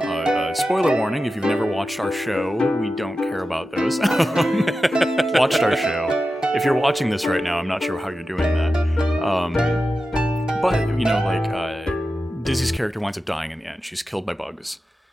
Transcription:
0.01 D4 G4 D5 E5
0.26 D4 G4 B4 D5 F#5
0.59 B4 G5
0.83 D4 G4 B4 D5 E5
1.42 D4 E4 G4 B4 D5
2.02 D4 E4 G4 B4
2.34 D4 E4 B4
2.59 D4 E4 G4 B4
3.17 D4 E4 G4 B4
3.75 C4 E4 A4 C5
4.08 C4 D4 E4 B4 C5
4.33 C4 E4 A4 C5
4.91 C4 E4 A4 C5 E5
5.48 C4 E4 A4 C5
5.53 F#5
5.83 G4 E5
6.07 D4 F#4 A4 D5
6.11 D5
6.42 A4 F#5
6.64 D4 F#4 A4 D5
6.97 D4 F#4 D5
7.23 D4 F#4 A4 D5
7.81 D4 F#4 A4 D5
8.38 D#2 D#4 G4 A#4 D5
8.42 G4 D#5
8.74 F4 D5
8.97 D#4 G4 A#4 D5
9.11 D#5
9.54 A#1 D#4 G4 A#4 D5
9.59 A#4 G5
10.04 F5
10.12 A#1 D#4 G4 A#4 D5 A5
10.48 A#4 G5
10.70 A1 E4 G4 A4 C#5 E5
11.03 E4 G4 A4 B4 G5
11.29 E4 G4 A4 C#5
11.86 E2 E4 G4 A4 C#5
12.45 E2 E4 G4 A4 C#5

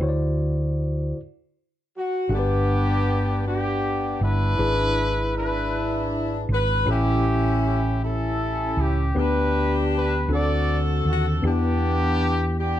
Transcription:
Already playing: A4
0.01 D2 D3 E4 F#4 C5 C#5
0.09 D5
1.97 F#4
2.29 G1 G2 D4 G4 A4 F#5
2.34 B3 D4 G4
2.39 B4
3.47 B3 D4 G4
4.21 G1 D4 E4 B4
4.57 G#1 G#2 D4 E4 G#4 B4
5.37 D4 E4 B4
6.49 G#1
6.53 B4
6.86 A1 A2 C#4 E4 G4 A4
6.90 C#4 G4
7.66 G4
8.03 C#4 E4 A4
8.77 C#2 G4
9.15 D2 D3 B3 D4 G4 B4
9.19 B4
9.96 B4
10.28 D2 D3 C4 D4 F#4 A4
10.33 F#4 A4 D5
11.05 D#2
11.10 F#4
11.42 E2 E3 B3 D4 E4 G4
11.47 B3 D4 G4
12.60 B3 D4 G4

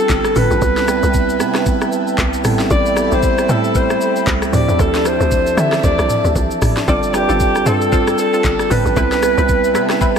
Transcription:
Already playing: G3 B3 C4 D4 F4 G4 A4 G5 A5
0.09 G1, kick, clap, shaker
0.24 cross-stick, shaker
0.36 G1 B4, mid tom, open hi-hat, shaker
0.51 A1, shaker
0.60 C2 G3 B3 C4 E4 B4 E5, kick, shaker
0.77 snare, shaker
0.87 G3 B3 C4 E4 D5, cross-stick, shaker
1.03 C2, shaker
1.14 kick, shaker
1.29 shaker
1.39 C3 G3 B3 C4 E4 B4, cross-stick, shaker
1.55 cross-stick, snare, shaker
1.66 kick, shaker
1.81 cross-stick, shaker
1.92 shaker
2.07 shaker
2.18 C2, kick, clap, shaker
2.33 shaker
2.43 A1 G3 B3 C4 E4 A4 E5 B5, cross-stick, mid tom, open hi-hat, shaker
2.59 snare, shaker
2.70 A1 D5, kick, shaker
2.86 shaker
2.95 G3 B3 C4 E4 G4, cross-stick, shaker
3.12 A1 C5, shaker
3.23 kick, shaker
3.38 cross-stick, shaker
3.47 A2 G3 A3 C4 E4 A4, shaker
3.64 shaker
3.75 C5, kick, shaker
3.90 cross-stick, shaker
4.01 shaker
4.16 shaker
4.27 C2, kick, clap, shaker
4.42 cross-stick, shaker
4.52 D2 F3 C4 D4 E4 G4 D5 E5 A5, mid tom, open hi-hat, shaker
4.68 E2, shaker
4.79 D2 A4, kick, shaker
4.95 snare, shaker
5.04 F3 C4 D4 E4 A4 C5, cross-stick, shaker
5.20 D2, shaker
5.31 kick, shaker
5.47 shaker
5.56 D3 E3 C4 D4 E4 A4 E5, cross-stick, shaker
5.63 F3
5.72 cross-stick, snare, shaker
5.84 D2 D5, kick, shaker
5.98 C2, cross-stick, shaker
6.10 mid tom, shaker
6.24 D2, shaker
6.35 C2, kick, shaker
6.51 shaker
6.62 A1, kick, cross-stick, mid tom, open hi-hat, shaker
6.77 snare, shaker
6.87 G1 G3 C4 D4 F4 A4 D5 G5, kick, shaker
7.03 shaker
7.13 G3 C4 D4 F4 G4 B4, cross-stick, shaker
7.29 G1 C4 F4 A4, shaker
7.40 kick, shaker
7.55 cross-stick, shaker
7.65 G2 G3 C4 D4 F4 A4, shaker
7.81 shaker
7.92 C4 F4 A4, kick, shaker
8.07 cross-stick, shaker
8.18 A4, shaker
8.33 C4 F4 A4, shaker
8.44 G1, kick, clap, shaker
8.59 cross-stick, shaker
8.70 G1 C4 F4 A4 B4, mid tom, open hi-hat, shaker
8.85 A1, shaker
8.95 C2 G3 B3 C4 E4 B4 E5, kick, shaker
9.12 snare, shaker
9.21 G3 B3 C4 E4 B4, cross-stick, shaker
9.38 C2 C4 E4 B4, shaker
9.49 kick, shaker
9.64 shaker
9.73 C3 G3 B3 C4 E4 B4, cross-stick, shaker
9.90 cross-stick, snare, shaker
10.01 C4 E4 B4, kick, shaker

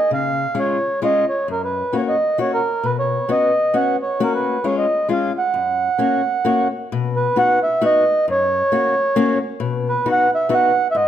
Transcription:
Already playing: D#5
0.11 C#3 F5
0.55 G#3 C#4 F4
0.59 C#5
1.02 G#3 C#4 F4 D#5
1.29 C#5
1.48 F#2 A#4
1.64 B4
1.93 A#3 C#4 F#4
1.97 C#5
2.08 D#5
2.38 A#3 C#4 F#4 C#5
2.54 A#4
2.83 B2 B4
2.99 C#5
3.29 B3 C#4 F#4 D#5
3.74 B3 C#4 F#4 F#5
4.02 C#5
4.20 A#3 C#4 F#4 A#4
4.35 B4
4.64 G#3 C#4 F4 C#5
4.78 D#5
5.09 G#3 C#4 F4
5.13 F5
5.38 F#5
5.54 F#2
5.98 A#3 C#4 F#4
6.45 A#3 C#4 F#4
6.92 B2
7.16 B4
7.36 B3 D#4 F#4 F#5
7.63 E5
7.81 B3 D#4 F#4 D#5
8.28 F#2 C#5
8.72 A#3 C#4 F#4
9.16 A#3 C#4 F#4
9.60 B2
9.88 B4
10.06 B3 D#4 F#4
10.12 F#5
10.35 E5
10.49 B3 D#4 F#4
10.54 F#5
10.91 G#2 E5
10.96 D#5

